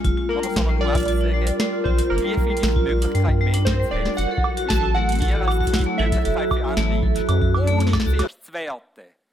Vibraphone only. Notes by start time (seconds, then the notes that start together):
0.05 F4
0.18 F4
0.30 D4
0.43 G3
0.69 G3
0.82 F4
0.95 F4
1.08 F4
1.21 D4
1.34 G3
1.60 G3
1.73 F4
1.86 F4
1.98 F4
2.11 D4
2.24 G3
2.50 G3
2.63 F4
2.76 F4
2.89 F4
3.02 D4
3.15 G3
3.41 G3
3.54 D4
3.67 A#4
3.80 G3
3.92 G3
4.05 D4
4.31 A4
4.44 F#4
4.57 F#4
4.70 F#4
4.83 E4
4.96 A3
5.22 A4
5.35 F#4
5.48 F#4
5.61 F#4
5.74 E4
5.86 A3
6.12 A4
6.25 F#4
6.38 F#4
6.51 F#4
6.64 E4
6.77 A3
7.03 A4
7.16 F#4
7.29 F#4
7.42 F#4
7.54 E4
7.67 A3
7.93 A4
8.06 F#4
8.19 F#4